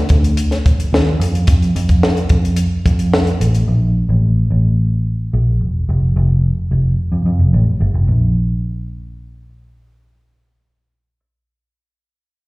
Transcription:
0.09 0.89 D2 medium
0.09 kick loud
0.09 closed hi-hat medium
0.24 closed hi-hat medium
0.37 closed hi-hat loud
0.51 snare soft
0.51 closed hi-hat soft
0.66 kick loud
0.66 closed hi-hat medium
0.80 closed hi-hat medium
0.93 1.15 D#2 medium
0.93 snare loud
1.20 1.42 F2 loud
1.20 closed hi-hat medium
1.35 closed hi-hat soft
1.47 1.70 F2 loud
1.47 kick loud
1.47 closed hi-hat loud
1.62 closed hi-hat soft
1.76 2.09 F2 loud
1.76 closed hi-hat medium
1.89 kick medium
1.89 closed hi-hat medium
2.03 snare loud
2.17 closed hi-hat soft
2.29 2.64 F2 loud
2.29 kick loud
2.29 closed hi-hat medium
2.45 closed hi-hat medium
2.56 closed hi-hat medium
2.86 3.30 F2 loud
2.86 kick loud
2.86 closed hi-hat medium
2.99 closed hi-hat medium
3.14 snare loud
3.27 closed hi-hat soft
3.40 3.63 A1 loud
3.40 closed hi-hat medium
3.54 closed hi-hat soft
3.68 4.01 A#1 loud
4.09 4.42 A1 loud
4.51 5.29 A1 medium
5.33 5.61 A#1 loud
5.61 5.83 E1 medium
5.89 6.11 F1 loud
6.16 6.49 F1 loud
6.71 6.93 F1 medium
7.12 7.23 F2 medium
7.26 7.37 F2 loud
7.39 7.50 F1 medium
7.53 7.64 A1 loud
7.80 7.92 G1 loud
7.94 8.05 F1 medium
8.08 11.19 A#1 loud

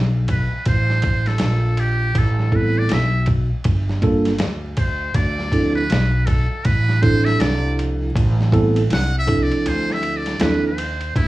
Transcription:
0.00 0.48 B1 medium
0.28 0.64 B4 medium
0.28 kick loud
0.28 ride medium
0.52 muted upright bass stroke soft
0.65 1.37 A1 medium
0.65 1.29 C5 medium
0.65 kick medium
0.65 ride medium
0.90 snare soft
1.02 kick medium
1.02 ride soft
1.26 1.81 A4 medium
1.26 snare soft
1.26 ride soft
1.38 2.12 A#1 loud
1.38 snare loud
1.38 hi-hat pedal soft
1.38 ride medium
1.77 2.19 G4 medium
1.77 ride medium
2.15 2.86 A1 loud
2.15 2.57 A4 loud
2.15 kick loud
2.15 ride medium
2.39 snare soft
2.52 2.99 G3 medium
2.52 2.99 B3 medium
2.52 2.99 C4 medium
2.52 2.99 E4 medium
2.52 2.99 A4 medium
2.52 2.80 B4 medium
2.52 kick medium
2.52 ride medium
2.78 2.94 D5 loud
2.89 3.48 B1 medium
2.89 3.29 E5 medium
2.89 snare loud
2.89 hi-hat pedal soft
2.89 ride medium
3.26 kick medium
3.26 ride medium
3.51 muted upright bass stroke soft
3.64 4.36 G1 loud
3.64 kick loud
3.64 ride medium
3.89 snare soft
4.02 4.31 G3 medium
4.02 4.31 A#3 medium
4.02 4.31 D4 medium
4.02 4.32 F4 medium
4.02 4.32 A4 medium
4.02 kick loud
4.02 ride soft
4.25 snare soft
4.25 ride soft
4.38 5.11 D2 loud
4.38 snare loud
4.38 hi-hat pedal soft
4.38 ride medium
4.77 5.16 C5 medium
4.77 kick medium
4.77 ride medium
5.14 5.86 D2 loud
5.14 5.74 D5 loud
5.14 kick loud
5.14 ride medium
5.39 snare soft
5.52 5.81 F3 medium
5.52 5.82 C4 medium
5.52 5.82 D4 medium
5.52 5.82 E4 medium
5.52 5.82 A4 medium
5.52 kick medium
5.52 ride medium
5.75 6.27 B4 medium
5.90 6.48 B1 loud
5.90 snare loud
5.90 hi-hat pedal soft
5.90 ride medium
6.26 6.66 A4 medium
6.26 kick medium
6.26 ride medium
6.51 muted upright bass stroke soft
6.65 7.36 A1 loud
6.65 7.03 B4 medium
6.65 kick medium
6.65 ride medium
6.89 snare soft
7.02 8.09 F3 medium
7.02 8.09 C4 medium
7.02 8.09 D4 medium
7.02 8.09 E4 medium
7.02 8.09 A4 medium
7.02 7.26 C5 loud
7.02 kick loud
7.02 ride soft
7.25 7.42 E5 loud
7.25 snare soft
7.25 ride soft
7.40 8.11 C2 loud
7.40 7.78 D5 loud
7.40 snare loud
7.40 hi-hat pedal soft
7.40 ride medium
7.79 ride medium
8.15 8.87 A1 loud
8.15 kick loud
8.15 ride medium
8.41 snare soft
8.52 8.81 G3 medium
8.52 8.82 B3 medium
8.52 8.82 C4 medium
8.52 8.82 E4 medium
8.52 8.82 A4 loud
8.52 kick medium
8.52 ride medium
8.76 ride soft
8.90 9.48 C2 loud
8.90 9.15 F#5 loud
8.90 snare loud
8.90 hi-hat pedal soft
8.90 ride medium
9.18 9.44 E5 loud
9.26 10.34 F3 medium
9.26 10.34 C4 medium
9.26 10.34 D4 medium
9.26 10.34 E4 medium
9.26 10.34 A4 medium
9.26 kick medium
9.26 ride medium
9.43 9.70 D5 medium
9.51 muted upright bass stroke soft
9.51 ride soft
9.66 10.37 D2 loud
9.66 9.94 C5 loud
9.66 ride medium
9.90 10.18 E5 medium
9.90 snare soft
10.03 ride medium
10.17 10.43 D5 medium
10.26 snare soft
10.26 ride soft
10.40 11.12 D#2 loud
10.40 10.69 F3 medium
10.40 10.69 C4 medium
10.40 10.69 D4 medium
10.40 10.69 E4 medium
10.40 10.69 A4 medium
10.40 10.66 B4 medium
10.40 snare loud
10.40 hi-hat pedal soft
10.40 ride medium
10.67 11.12 C5 medium
10.78 ride medium
11.01 ride soft
11.16 11.27 D2 loud
11.16 11.27 E4 loud
11.16 kick loud
11.16 ride medium

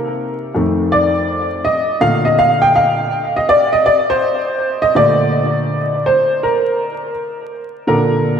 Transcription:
0.00 0.52 C3 medium
0.00 0.52 D#3 medium
0.00 0.52 A#3 medium
0.55 1.61 F2 medium
0.55 1.61 D#3 medium
0.55 1.62 A3 medium
0.92 1.68 D5 medium
1.65 2.03 D#5 medium
2.00 3.07 A#2 medium
2.00 3.07 D3 soft
2.00 3.08 A3 medium
2.00 2.26 F5 loud
2.25 2.39 D#5 medium
2.39 2.63 F5 loud
2.62 2.75 G5 medium
2.76 3.37 F5 loud
3.36 3.49 D#5 medium
3.49 3.73 D5 loud
3.73 3.86 D#5 medium
3.86 4.10 D5 loud
4.10 4.85 C5 loud
4.82 4.95 D#5 medium
4.95 6.01 A#2 medium
4.95 6.01 D3 medium
4.95 6.01 A3 medium
4.95 6.09 D5 loud
6.06 6.43 C5 medium
6.43 7.11 A#4 medium
7.87 8.40 A#2 medium
7.87 8.40 D3 soft
7.87 8.40 D4 medium
7.87 8.40 A4 medium
7.87 8.40 A#4 medium

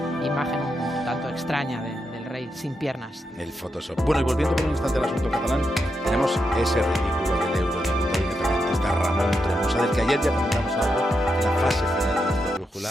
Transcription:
0.00 2.76 E3 medium
0.00 3.94 G3 medium
0.00 2.76 B3 medium
0.00 3.94 B3 medium
0.00 3.95 D4 medium
0.00 3.96 E4 medium
0.00 2.76 D5 medium
0.00 2.76 G5 medium
0.00 2.79 A5 medium
0.00 2.80 A6 medium
3.97 4.40 F3 medium
3.97 4.40 A3 medium
3.97 4.40 C4 medium
3.97 4.40 E4 medium
3.97 8.70 C5 medium
3.97 8.70 D5 medium
3.97 12.57 E5 medium
3.97 11.07 D6 medium
3.97 kick loud
3.97 cabasa soft
4.14 4.81 D2 loud
4.14 cabasa soft
4.14 low woodblock medium
4.29 cabasa medium
4.42 5.43 F3 medium
4.42 5.44 A3 medium
4.42 5.44 C4 medium
4.42 5.45 G4 medium
4.42 cabasa soft
4.58 finger snap loud
4.58 kick loud
4.58 cabasa soft
4.74 cabasa soft
4.88 4.99 A1 loud
4.88 cabasa medium
5.04 cabasa soft
5.04 low woodblock medium
5.17 kick loud
5.17 cabasa soft
5.33 cabasa soft
5.33 low woodblock medium
5.47 5.69 C2 medium
5.47 cabasa medium
5.63 cabasa soft
5.77 5.88 F2 medium
5.77 finger snap loud
5.77 kick loud
5.77 cabasa soft
5.93 cabasa soft
6.05 6.17 A1 medium
6.05 6.32 F3 medium
6.05 6.32 A3 medium
6.05 6.33 C4 medium
6.05 6.33 F4 loud
6.05 cabasa medium
6.22 cabasa soft
6.34 6.77 F3 medium
6.34 6.77 A3 medium
6.34 6.78 C4 medium
6.34 6.78 E4 medium
6.34 kick loud
6.34 cabasa soft
6.52 7.19 D2 loud
6.52 cabasa soft
6.52 low woodblock medium
6.66 cabasa medium
6.80 7.81 F3 medium
6.80 7.81 A3 medium
6.80 7.82 C4 medium
6.80 7.82 G4 medium
6.80 cabasa soft
6.95 finger snap loud
6.95 kick loud
6.95 cabasa soft
7.12 cabasa soft
7.25 7.36 A1 loud
7.25 cabasa medium
7.41 cabasa soft
7.41 low woodblock medium
7.55 kick loud
7.55 cabasa soft
7.71 cabasa soft
7.84 8.06 C2 medium
7.84 finger snap soft
7.84 cabasa medium
8.01 cabasa soft
8.14 8.25 F2 medium
8.14 finger snap loud
8.14 kick loud
8.14 cabasa soft
8.31 cabasa soft
8.43 8.55 A1 medium
8.43 8.70 F3 medium
8.43 8.70 A3 medium
8.43 8.70 C4 medium
8.43 8.71 F4 medium
8.43 cabasa medium
8.43 low woodblock medium
8.60 cabasa soft
8.72 9.15 G3 medium
8.72 9.15 B3 medium
8.72 9.15 D4 medium
8.72 9.16 E4 medium
8.72 12.57 B4 medium
8.72 12.57 G5 medium
8.72 kick loud
8.72 cabasa soft
8.90 9.56 E2 loud
8.90 cabasa soft
8.90 low woodblock medium
9.04 cabasa medium
9.17 10.18 G3 medium
9.17 10.19 B3 medium
9.17 10.20 D4 medium
9.17 10.20 A4 medium
9.17 cabasa soft
9.33 finger snap loud
9.33 kick loud
9.33 cabasa soft
9.49 cabasa soft
9.63 9.74 B1 medium
9.63 cabasa medium
9.79 cabasa soft
9.79 low woodblock medium
9.92 kick loud
9.92 cabasa soft
10.08 cabasa soft
10.08 low woodblock medium
10.22 10.44 D2 medium
10.22 cabasa medium
10.38 cabasa soft
10.52 10.63 G2 medium
10.52 finger snap loud
10.52 kick loud
10.52 cabasa medium
10.68 cabasa soft
10.80 10.93 B1 medium
10.80 11.07 G3 medium
10.80 11.07 B3 medium
10.80 11.08 D4 medium
10.80 11.08 G4 loud
10.80 cabasa medium
10.98 cabasa soft
11.10 11.52 G3 medium
11.10 11.53 B3 medium
11.10 11.53 D4 medium
11.10 11.53 E4 medium
11.10 12.57 E6 medium
11.10 kick loud
11.10 cabasa soft
11.27 11.94 E2 loud
11.27 cabasa soft
11.27 low woodblock medium
11.41 cabasa medium
11.55 12.56 G3 medium
11.55 12.57 B3 medium
11.55 12.57 D4 medium
11.55 12.57 A4 loud
11.55 cabasa soft
11.70 finger snap loud
11.70 kick loud
11.70 cabasa soft
11.87 cabasa soft
12.00 12.12 B1 loud
12.00 cabasa medium
12.16 cabasa soft
12.16 low woodblock medium
12.30 kick loud
12.30 cabasa soft
12.46 cabasa soft

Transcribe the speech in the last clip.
imagen un tanto extraña de- del rey sin piernas. El Photoshop. Bueno, y volviendo por un instante al asunto catalán, tenemos ese ridículo del eurodiputado independentista Ramón Tremosa, del que ayer ya comentamos algo en la fase final de nuestra brújula.